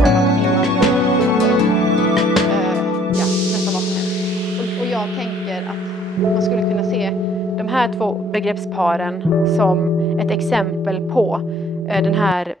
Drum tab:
HH |x---x-x-x---x-xx|----------------|----------------|----------------|
SD |---ro------ro---|----------------|----------------|----------------|